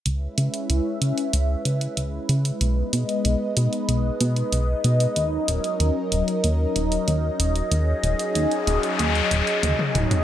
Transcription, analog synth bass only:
\new Staff \with { instrumentName = "Analog synth bass" } { \clef bass \time 4/4 \key ees \phrygian \tempo 4 = 94 des,8 des8 des,8 des8 des,8 des8 des,8 des8 | ces,8 ces8 ces,8 ces8 ces,8 ces8 ces,8 ces8 | ees,8 ees,,8 ees,8 ees,,8 ees,8 ees,,8 ees,8 ees,,8 | ees,8 ees,,8 ees,8 ees,,8 ees,8 ees,,8 ees,8 ees,,8 | }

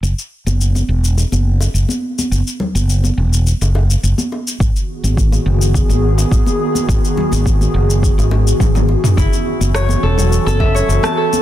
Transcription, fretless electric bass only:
\new Staff \with { instrumentName = "Fretless electric bass" } { \clef bass \time 4/4 \key e \major \tempo 4 = 105 fis,,16 r8 fis,,8 r16 e,,8 r16 fis,,8 r16 fis,,16 r8. | fis,,16 r8 fis,,8 r16 e,,8 r16 fis,,8 r16 fis,,16 r8. | gis,,16 r8 gis,,8 r16 fis,,8 r16 gis,,8 r16 gis,,16 r8. | gis,,16 r8 gis,,8 r16 fis,,8 r16 gis,,8 r16 gis,,8 r8 |
fis,,16 r8 fis,,8 r16 e,,8 r16 fis,,8 r16 fis,,16 r8. | }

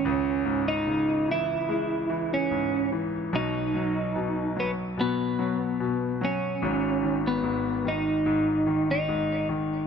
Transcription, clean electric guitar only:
\new Staff \with { instrumentName = "Clean electric guitar" } { \time 4/4 \key gis \minor \tempo 4 = 73 cis'8. dis'8. e'4~ e'16 cis'8. r8 | dis'4. b8 b4. cis'8~ | cis'8. b8. dis'4~ dis'16 dis'8. r8 | }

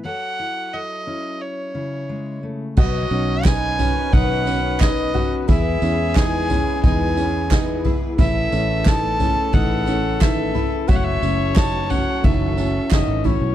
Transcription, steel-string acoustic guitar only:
\new Staff \with { instrumentName = "Steel-string acoustic guitar" } { \time 4/4 \key b \mixolydian \tempo 4 = 89 << { a'8 e'8 a'8 e'4 e'4. | r1 | r1 | r1 |
r1 | } \\ { fis4. cis'4 cis8 gis8 a8 | r1 | r1 | r1 |
r1 | } >> }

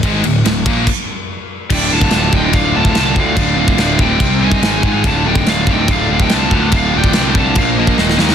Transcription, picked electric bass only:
\new Staff \with { instrumentName = "Picked electric bass" } { \clef bass \time 4/4 \key d \phrygian \tempo 4 = 144 gis,,8 d,,8 d,,8 bes,,8 r2 | d,,8 d,,8 d,,8 d,,8 d,,8 d,,8 c,8 d,8 | d,,8 d,,8 d,,4 c,4 gis,,8 gis,8 | d,,8 d,,8 d,,8 d,,8 d,,8 d,,8 c,8 d,8 |
d,,8 d,,8 c,4 bes,,4 ees,,8 ees,8 | }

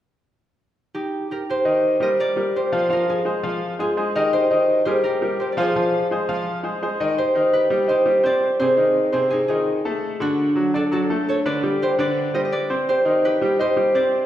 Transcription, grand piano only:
\new Staff \with { instrumentName = "Grand piano" } { \time 4/4 \key c \minor \tempo 4 = 168 r1 | r8 <ees ees' ees''>4 <g g' bes'>4 <g g' bes'>4 <f f' f''>8 | <f f' f''>4 <aes aes' c''>8 <f f' f''>4 <aes aes' c''>8 <aes aes' c''>8 <ees ees' ees''>8~ | <ees ees' ees''>8 <ees ees' ees''>4 <g g' bes'>4 <g g' bes'>4 <f f' f''>8 |
<f f' f''>4 <aes aes' c''>8 <f f' f''>4 <aes aes' c''>8 <aes aes' c''>8 <ees ees' ees''>8 | r8 <ees ees'>4 <g g'>8 <ees' ees''>8 <g g'>8 <c' c''>4 | <c c'>8 <ees ees'>4 <c c'>4 <ees ees'>4 <a a'>8~ | <a a'>8 <d d'>4 <fis fis'>8 <d' d''>8 <fis fis'>8 <a a'>4 |
<d d'>8 <g g'>4 <d d'>4 <g g'>4 <c' c''>8~ | <c' c''>8 <ees ees'>4 <g g'>8 <ees' ees''>8 <g g'>8 <c' c''>4 | }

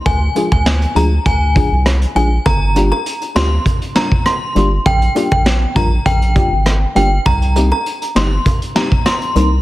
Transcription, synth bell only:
\new Staff \with { instrumentName = "Synth bell" } { \time 4/4 \key c \minor \tempo 4 = 100 aes''8 r16 aes''16 r8 bes''16 r16 aes''8. r8. aes''16 r16 | bes''8 r16 bes''16 r8 c'''16 r8. bes''16 r16 c'''8. r16 | g''8 r16 g''16 r8 bes''16 r16 g''8. r8. g''16 r16 | bes''8 r16 bes''16 r8 c'''16 r8. bes''16 r16 c'''8. r16 | }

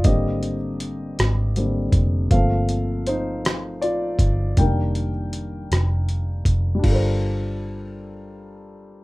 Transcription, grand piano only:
<<
  \new Staff \with { instrumentName = "Grand piano" } { \time 6/8 \key g \minor \tempo 4. = 53 <g' ees''>2~ <g' ees''>8 r8 | <a' f''>4 <ees' c''>4 <f' d''>4 | <bes' g''>2 r4 | <g d' f' a' bes' c''>2. | }
  \new Staff \with { instrumentName = "Grand piano" } { \time 6/8 \key g \minor <d g bes c'>8 r4. <d g bes c'>8 r8 | <f a bes c'>2. | <ees g bes d'>8 r2 r8 | r2. | }
>>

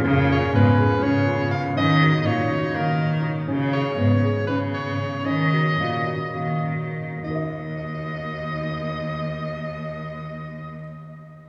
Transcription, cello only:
\new Staff \with { instrumentName = "Cello" } { \clef bass \time 7/8 \key ees \minor \tempo 4 = 114 des4 aes,8 r8 des4. | ees4 bes,8 r8 ees4. | des4 aes,8 r8 des4. | ees4 bes,8 r8 ees4. |
ees,2.~ ees,8~ | ees,2.~ ees,8 | }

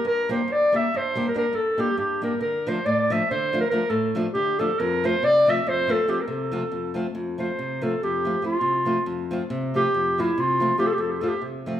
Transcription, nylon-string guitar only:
\new Staff \with { instrumentName = "Nylon-string guitar" } { \time 11/8 \key f \major \tempo 4 = 140 << { r8 <g bes d' g'>8 r8 <g bes d' g'>8 r8 <g bes d' g'>8 <g bes d' g'>8 r8 <g bes d' g'>8 r8 <g bes d' g'>8 | r8 <f a d' f'>8 r8 <f a d' f'>8 r8 <f a d' f'>8 <f a d' f'>8 r8 <f a d' f'>8 r8 <f a d' f'>8 | r8 <f a c' f'>8 r8 <f a c' f'>8 r8 <f a c' f'>8 <f a c' f'>8 r8 <f a c' f'>8 r8 <f a c' f'>8 | r8 <f a c' f'>8 r8 <f a c' f'>8 r8 <f a c' f'>8 <f a c' f'>8 r8 <f a c' f'>8 r8 <f a c' f'>8 |
r8 <f a c' f'>8 r8 <f a c' f'>8 r8 <f a c' f'>8 <f a c' f'>8 r8 <f a c' f'>8 r8 <f a c' f'>8 | } \\ { g,4 g,4 g,4 r8 g,4 g,4 | d4 a,4 d4 r8 a,4 d4 | f,4 c4 f,4 r8 c4 f,4 | f,4 c4 f,4 r8 c4 f,4 |
c4 f,4 c4 r8 f,4 c4 | } >> }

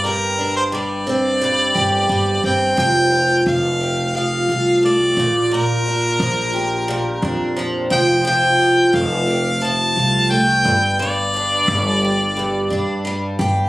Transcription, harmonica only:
\new Staff \with { instrumentName = "Harmonica" } { \time 4/4 \key f \major \tempo 4 = 88 bes'8. c''16 d''2~ d''8 g''8 | g''4 f''4 f''4 d''4 | bes'2. r8 g''8 | g''4 f''4 a''4 g''4 |
d''2. r4 | }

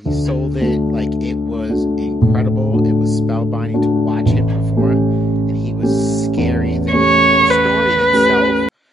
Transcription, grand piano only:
\new Staff \with { instrumentName = "Grand piano" } { \time 4/4 \key d \major \tempo 4 = 56 d,8 <a d' fis'>4 <a d' fis'>8 a,8 <a d' fis'>4 <a d' fis'>8 | a,,8 <a cis' g'>4 <a cis' g'>8 e,8 <a cis' g'>4 <a cis' g'>8 | }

